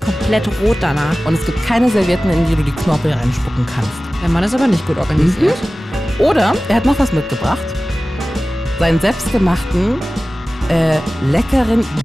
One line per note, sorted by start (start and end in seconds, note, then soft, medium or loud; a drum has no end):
0.00 0.19 C#2 medium
0.00 0.43 C#5 medium
0.05 0.18 A2 medium
0.05 0.19 E3 medium
0.05 snare soft
0.05 closed hi-hat medium
0.20 0.49 A1 medium
0.20 0.48 A2 medium
0.20 0.48 F#3 medium
0.20 0.48 A3 soft
0.20 0.48 B3 soft
0.20 0.48 C#4 soft
0.20 0.48 G4 medium
0.20 snare loud
0.20 closed hi-hat medium
0.43 0.67 B4 medium
0.51 0.64 A2 medium
0.51 0.64 F#3 medium
0.51 muted upright bass stroke soft
0.51 kick medium
0.51 snare soft
0.51 closed hi-hat medium
0.65 1.10 B1 medium
0.65 0.93 A2 medium
0.65 0.93 F#3 medium
0.65 1.08 B4 medium
0.65 kick loud
0.65 closed hi-hat medium
0.96 1.09 A2 medium
0.96 1.10 F#3 medium
0.96 snare soft
0.96 closed hi-hat medium
1.10 1.39 A1 medium
1.10 1.38 A2 medium
1.10 1.39 E3 medium
1.10 1.56 A4 medium
1.10 snare loud
1.10 closed hi-hat medium
1.41 1.54 A2 medium
1.41 1.55 E3 medium
1.41 muted upright bass stroke soft
1.41 kick medium
1.41 snare soft
1.41 closed hi-hat medium
1.56 2.00 E1 medium
1.56 1.83 E2 medium
1.56 1.84 B2 medium
1.56 2.03 B4 medium
1.56 kick loud
1.56 closed hi-hat medium
1.87 2.00 E2 medium
1.87 2.00 B2 medium
1.87 snare soft
1.87 closed hi-hat medium
2.01 2.45 F#1 medium
2.01 2.29 E2 medium
2.01 2.29 C#3 medium
2.01 2.44 E5 medium
2.01 snare loud
2.01 closed hi-hat medium
2.32 2.45 E2 medium
2.32 2.45 C#3 medium
2.32 kick medium
2.32 snare soft
2.32 closed hi-hat medium
2.46 2.75 G#1 medium
2.46 2.74 E2 medium
2.46 2.74 C#3 medium
2.46 kick loud
2.46 closed hi-hat medium
2.76 2.90 E2 medium
2.76 2.91 C#3 medium
2.76 2.90 G#3 medium
2.76 2.90 D4 medium
2.76 2.90 E4 medium
2.76 2.91 F#4 medium
2.76 muted upright bass stroke soft
2.76 snare soft
2.76 closed hi-hat medium
2.92 3.36 A1 medium
2.92 3.19 E2 medium
2.92 3.20 B2 medium
2.92 snare medium
2.92 closed hi-hat medium
3.22 3.36 E2 medium
3.22 3.36 B2 medium
3.22 kick medium
3.22 snare soft
3.22 closed hi-hat medium
3.37 3.81 B1 medium
3.37 3.65 E2 medium
3.37 3.65 B2 medium
3.37 kick loud
3.37 closed hi-hat medium
3.68 3.81 E2 medium
3.68 3.81 B2 medium
3.68 snare soft
3.68 closed hi-hat medium
3.82 4.26 D2 medium
3.82 4.10 E2 medium
3.82 4.10 C#3 medium
3.82 snare loud
3.82 closed hi-hat medium
4.13 4.26 E2 medium
4.13 4.26 C#3 medium
4.13 kick medium
4.13 snare soft
4.13 closed hi-hat medium
4.27 4.56 E2 medium
4.27 4.55 E2 medium
4.27 4.55 C#3 medium
4.27 kick loud
4.27 closed hi-hat medium
4.57 4.71 E2 medium
4.57 4.71 C#3 medium
4.57 4.70 G#3 medium
4.57 4.71 D4 medium
4.57 4.71 E4 medium
4.57 4.71 F#4 medium
4.57 muted upright bass stroke soft
4.57 snare soft
4.57 closed hi-hat medium
4.72 5.00 E2 medium
4.72 5.16 F#2 medium
4.72 5.01 B2 medium
4.72 snare medium
4.72 closed hi-hat medium
5.03 5.16 E2 medium
5.03 5.17 B2 medium
5.03 kick medium
5.03 snare soft
5.03 closed hi-hat medium
5.17 5.61 A2 medium
5.17 5.45 A2 medium
5.17 5.46 E3 medium
5.17 kick medium
5.17 closed hi-hat medium
5.47 5.61 A2 medium
5.47 5.61 E3 medium
5.47 5.61 A3 medium
5.47 5.61 B3 medium
5.47 5.61 C#4 medium
5.47 5.62 G4 medium
5.47 snare soft
5.47 closed hi-hat medium
5.62 6.06 G#2 medium
5.62 5.90 A2 medium
5.62 5.91 F#3 medium
5.62 snare loud
5.62 closed hi-hat medium
5.92 6.07 A2 medium
5.92 6.07 F#3 medium
5.92 6.06 A3 medium
5.92 6.06 B3 medium
5.92 6.06 C#4 medium
5.92 6.07 G4 medium
5.92 6.09 C#5 medium
5.92 kick medium
5.92 snare soft
5.92 closed hi-hat medium
6.08 6.52 G2 medium
6.08 6.36 A2 medium
6.08 6.36 F#3 medium
6.08 6.40 B4 medium
6.08 kick loud
6.08 closed hi-hat medium
6.38 6.52 A2 medium
6.38 6.52 F#3 medium
6.38 6.53 E5 medium
6.38 snare soft
6.38 closed hi-hat medium
6.53 6.97 F#2 medium
6.53 6.81 A2 medium
6.53 6.81 E3 medium
6.53 6.98 C#5 medium
6.53 snare medium
6.53 closed hi-hat medium
6.83 6.97 A2 medium
6.83 6.97 E3 medium
6.83 kick medium
6.83 snare soft
6.83 closed hi-hat medium
6.98 7.43 E2 medium
6.98 7.26 A2 medium
6.98 7.26 E3 medium
6.98 7.92 C#5 medium
6.98 kick medium
6.98 closed hi-hat medium
7.29 7.42 A2 medium
7.29 7.43 E3 medium
7.29 snare soft
7.29 closed hi-hat medium
7.44 7.88 D2 medium
7.44 7.71 A2 medium
7.44 7.72 F#3 medium
7.44 snare loud
7.44 closed hi-hat medium
7.75 7.88 A2 medium
7.75 7.88 F#3 medium
7.75 kick medium
7.75 snare soft
7.75 closed hi-hat medium
7.89 8.33 C#2 medium
7.89 8.17 A2 medium
7.89 8.17 F#3 medium
7.89 8.36 B4 medium
7.89 kick loud
7.89 snare soft
7.89 closed hi-hat medium
8.19 8.33 A2 medium
8.19 8.34 F#3 medium
8.19 8.32 A3 medium
8.19 8.32 B3 medium
8.19 8.33 C#4 medium
8.19 8.33 G4 medium
8.19 snare soft
8.19 closed hi-hat medium
8.34 8.78 B1 medium
8.34 8.62 A2 medium
8.34 8.62 E3 medium
8.34 8.81 C#5 medium
8.34 snare medium
8.34 closed hi-hat medium
8.65 8.79 A2 medium
8.65 8.79 E3 medium
8.65 kick medium
8.65 snare soft
8.65 closed hi-hat soft
8.80 9.24 E1 medium
8.80 9.08 E2 medium
8.80 9.08 B2 medium
8.80 9.27 D5 medium
8.80 kick medium
8.80 closed hi-hat medium
9.11 9.24 E2 medium
9.11 9.24 B2 medium
9.11 snare soft
9.11 closed hi-hat medium
9.25 9.53 F#1 medium
9.25 9.53 E2 medium
9.25 9.53 C#3 medium
9.25 9.68 B4 medium
9.25 snare loud
9.25 closed hi-hat medium
9.56 9.69 E2 medium
9.56 9.69 C#3 medium
9.56 kick medium
9.56 snare soft
9.56 closed hi-hat medium
9.71 10.15 G#1 medium
9.71 9.98 E2 medium
9.71 9.98 C#3 medium
9.71 kick loud
9.71 snare soft
9.71 closed hi-hat medium
10.00 10.14 E2 medium
10.00 10.15 C#3 medium
10.00 10.14 G#3 medium
10.00 10.14 D4 medium
10.00 10.14 E4 medium
10.00 10.14 F#4 medium
10.00 snare soft
10.00 closed hi-hat medium
10.16 10.44 A1 medium
10.16 10.43 E2 medium
10.16 10.44 B2 medium
10.16 snare medium
10.16 closed hi-hat medium
10.47 10.60 E2 medium
10.47 10.60 B2 medium
10.47 muted upright bass stroke soft
10.47 kick medium
10.47 snare soft
10.47 closed hi-hat medium
10.61 11.05 B1 medium
10.61 10.89 E2 medium
10.61 10.89 B2 medium
10.61 10.88 G3 medium
10.61 10.89 C#4 soft
10.61 10.89 D#4 soft
10.61 10.89 F4 medium
10.61 kick loud
10.61 closed hi-hat medium
10.91 11.05 E2 medium
10.91 11.05 B2 medium
10.91 11.88 G#3 medium
10.91 11.88 D4 soft
10.91 11.88 E4 medium
10.91 11.88 F#4 medium
10.91 snare soft
10.91 closed hi-hat medium
11.06 11.50 E2 medium
11.06 11.34 E2 medium
11.06 11.34 C#3 medium
11.06 snare loud
11.06 closed hi-hat medium
11.37 11.50 E2 medium
11.37 11.50 C#3 medium
11.37 kick medium
11.37 snare soft
11.37 closed hi-hat medium
11.52 11.96 D2 medium
11.52 11.79 E2 medium
11.52 11.80 C#3 medium
11.52 kick loud
11.52 snare soft
11.52 closed hi-hat medium
11.82 11.96 E2 medium
11.82 11.96 C#3 medium
11.82 snare soft
11.82 closed hi-hat medium
11.97 12.01 E2 medium
11.97 12.01 B2 medium
11.97 snare medium
11.97 closed hi-hat medium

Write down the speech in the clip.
komplett rot danach. Und es gibt keine Servietten, in die du die Knorpel reinspucken kannst. Der Mann ist aber nicht gut organisiert. Oder er hat noch was mitgebracht. Seinen selbstgemachten, äh, leckeren